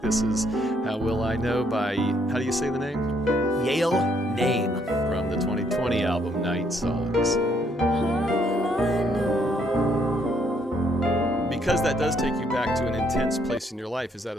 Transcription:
0.04 0.46 A1 medium
0.04 0.46 A2 medium
0.53 0.86 A3 medium
0.53 0.86 B3 medium
0.53 0.87 C4 soft
0.53 0.87 G4 medium
1.00 1.42 E1 medium
1.48 1.83 A3 medium
1.48 1.83 B3 soft
1.48 1.83 C4 medium
1.48 1.83 G4 medium
1.97 2.39 G2 medium
1.97 2.39 B3 medium
2.46 2.80 B3 soft
2.46 2.80 F4 soft
2.46 2.81 G4 medium
2.94 3.36 D2 medium
3.27 3.88 D4 medium
3.27 3.41 F4 medium
3.27 3.72 B4 loud
3.42 3.77 B3 medium
3.42 3.77 F4 soft
3.42 3.77 G4 medium
3.91 4.34 G2 medium
3.91 4.34 B3 medium
3.91 4.41 B4 medium
3.91 4.41 D5 medium
3.91 4.41 G5 loud
4.40 4.74 F#3 medium
4.40 4.74 G3 soft
4.40 4.74 B3 medium
4.40 4.88 B4 medium
4.40 5.34 D5 medium
4.40 4.90 F#5 medium
4.88 5.31 D2 medium
4.88 5.82 B4 medium
4.88 5.65 E5 medium
5.35 5.70 F#3 soft
5.35 5.71 G3 soft
5.35 5.71 B3 medium
5.71 6.63 G#4 medium
5.71 6.63 C5 medium
5.71 6.15 D#5 medium
5.86 6.28 F2 medium
6.34 6.68 F3 medium
6.34 6.68 G#3 soft
6.34 6.69 D#4 medium
6.82 7.25 A#1 medium
7.14 7.31 D4 medium
7.14 7.77 F4 medium
7.14 7.60 A#4 loud
7.32 7.66 G#3 soft
7.32 7.66 A#3 soft
7.32 7.66 D4 medium
7.79 8.22 D#2 medium
7.79 8.28 A#4 medium
7.79 8.28 D5 medium
7.79 8.25 G5 loud
8.28 8.63 G3 medium
8.28 8.63 D4 soft
8.28 8.64 D#4 medium
8.28 8.78 A#4 medium
8.28 9.22 D5 medium
8.28 8.73 F5 medium
8.78 9.20 A#1 medium
8.78 9.72 G4 medium
8.78 9.71 A#4 medium
8.78 9.61 D#5 medium
9.26 9.60 G3 soft
9.26 9.60 D4 soft
9.26 9.61 D#4 medium
9.59 10.53 G#4 medium
9.59 10.53 C5 medium
9.59 10.04 E5 medium
9.74 10.16 A#1 medium
9.74 10.17 D3 medium
10.23 10.57 G#3 medium
10.23 10.57 A#3 soft
10.23 10.58 C4 soft
10.23 10.57 D4 medium
10.72 11.14 F1 medium
10.72 11.14 F2 medium
11.02 11.65 G#4 medium
11.02 11.65 D5 medium
11.02 11.48 F5 medium
11.20 11.54 G#3 medium
11.20 11.54 A#3 soft
11.20 11.54 C4 soft
11.20 11.55 D4 medium
11.68 12.11 A1 medium
11.68 12.10 A2 medium
11.68 12.63 C5 medium
11.68 12.62 E5 medium
11.68 11.99 G5 medium
12.02 12.17 F#5 medium
12.17 12.51 G3 medium
12.17 12.52 A3 soft
12.17 12.52 C4 medium
12.17 12.51 A5 medium
12.50 12.65 B5 loud
12.66 13.08 E1 medium
12.66 13.57 C5 medium
12.66 13.15 E5 medium
12.66 12.74 A5 loud
12.99 13.13 G5 medium
13.14 13.48 G3 medium
13.14 13.49 A3 soft
13.14 13.49 C4 medium
13.14 13.23 E5 medium
13.50 13.57 D5 medium

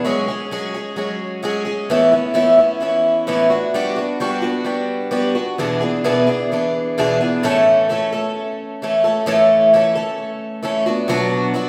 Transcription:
0.04 0.28 F#3 medium
0.04 0.29 G#3 medium
0.04 0.29 C#4 medium
0.04 0.27 G#4 medium
0.28 0.51 G#3 soft
0.28 0.51 C#4 soft
0.28 0.52 G#4 soft
0.51 0.75 F#3 medium
0.51 0.75 G#3 medium
0.51 0.75 C#4 medium
0.51 0.73 G#4 medium
0.74 0.96 G#3 soft
0.74 0.97 C#4 soft
0.74 0.97 G#4 soft
0.96 1.41 F#3 medium
0.96 1.42 G#3 medium
0.96 1.43 C#4 medium
0.96 1.44 G#4 medium
1.43 1.66 F#3 medium
1.43 1.66 G#3 medium
1.43 1.65 C#4 medium
1.43 1.64 G#4 medium
1.65 1.90 G#3 soft
1.65 1.90 C#4 soft
1.65 1.89 G#4 soft
1.90 2.13 A2 medium
1.90 2.13 E3 medium
1.90 2.12 B3 medium
1.90 2.12 C#4 medium
1.90 2.10 E4 medium
2.12 2.34 B3 soft
2.12 2.34 C#4 soft
2.12 2.35 E4 medium
2.34 2.58 A2 medium
2.34 2.59 E3 medium
2.34 2.59 B3 medium
2.34 2.57 C#4 medium
2.34 2.56 E4 medium
2.58 2.80 B3 soft
2.58 2.81 C#4 soft
2.58 2.82 E4 soft
2.80 3.26 E3 medium
2.80 3.28 B3 medium
2.80 3.27 C#4 medium
2.80 3.28 E4 medium
3.27 3.51 A2 medium
3.27 3.51 E3 medium
3.27 3.51 B3 medium
3.27 3.51 C#4 medium
3.27 3.50 E4 medium
3.50 3.73 B3 soft
3.50 3.74 D4 soft
3.50 3.74 F#4 medium
3.74 3.97 G3 medium
3.74 3.97 B3 medium
3.74 3.97 D4 medium
3.74 3.95 F#4 medium
3.96 4.20 B3 soft
3.96 4.20 D4 soft
3.96 4.20 F#4 medium
4.20 4.44 G3 medium
4.20 4.43 B3 medium
4.20 4.43 D4 medium
4.20 4.41 F#4 medium
4.42 4.64 B3 soft
4.42 4.65 D4 soft
4.42 4.65 F#4 medium
4.64 5.10 G3 medium
4.64 5.10 B3 medium
4.64 5.11 D4 medium
4.64 5.11 F#4 medium
5.11 5.35 G3 medium
5.11 5.35 B3 medium
5.11 5.35 D4 medium
5.11 5.34 F#4 medium
5.35 5.58 B3 soft
5.35 5.58 D4 soft
5.35 5.58 F#4 medium
5.58 5.82 E2 medium
5.58 5.82 B2 medium
5.58 5.82 E3 medium
5.58 5.81 B3 medium
5.58 5.81 D4 medium
5.58 5.79 G#4 medium
5.80 6.03 E3 soft
5.80 6.04 B3 soft
5.80 6.04 D4 soft
5.80 6.04 G#4 medium
6.04 6.28 E2 medium
6.04 6.28 B2 medium
6.04 6.28 E3 medium
6.04 6.27 B3 medium
6.04 6.26 D4 medium
6.04 6.26 G#4 medium
6.27 6.50 E3 soft
6.27 6.51 B3 soft
6.27 6.51 D4 soft
6.27 6.50 G#4 medium
6.52 6.97 E3 medium
6.52 6.98 B3 medium
6.52 6.98 D4 medium
6.52 6.98 G#4 medium
6.98 7.21 E2 medium
6.98 7.20 B2 medium
6.98 7.21 E3 medium
6.98 7.21 B3 medium
6.98 7.20 D4 medium
6.98 7.19 G#4 medium
7.21 7.43 E3 soft
7.21 7.44 B3 soft
7.21 7.43 D4 soft
7.21 7.43 G#4 medium
7.43 7.89 A2 medium
7.43 7.88 E3 medium
7.43 7.89 A3 medium
7.43 7.89 C#4 medium
7.43 7.90 A4 loud
7.89 8.12 E3 medium
7.89 8.12 A3 medium
7.89 8.12 C#4 medium
7.89 8.11 A4 medium
8.12 8.82 A3 medium
8.12 8.81 C#4 medium
8.12 8.81 A4 medium
8.82 9.04 E3 medium
8.82 9.05 A3 medium
8.82 9.04 C#4 medium
8.82 9.03 A4 medium
9.04 9.26 A3 medium
9.04 9.26 C#4 medium
9.04 9.26 A4 medium
9.26 9.72 A2 medium
9.26 9.72 E3 medium
9.26 9.72 A3 medium
9.26 9.72 C#4 medium
9.26 9.73 A4 loud
9.73 9.95 E3 medium
9.73 9.96 A3 medium
9.73 9.96 C#4 medium
9.73 9.94 A4 medium
9.95 10.62 A3 soft
9.95 10.63 C#4 medium
9.95 10.64 A4 medium
10.63 10.86 E3 medium
10.63 10.86 A3 medium
10.63 10.86 C#4 medium
10.63 10.86 A4 medium
10.86 11.08 B3 soft
10.86 11.09 D4 medium
10.86 11.09 F#4 medium
11.08 11.54 B2 medium
11.08 11.52 F#3 medium
11.08 11.53 B3 medium
11.08 11.54 D4 medium
11.08 11.55 F#4 loud
11.54 11.69 F#3 medium
11.54 11.69 B3 medium
11.54 11.69 D4 medium
11.54 11.69 F#4 medium

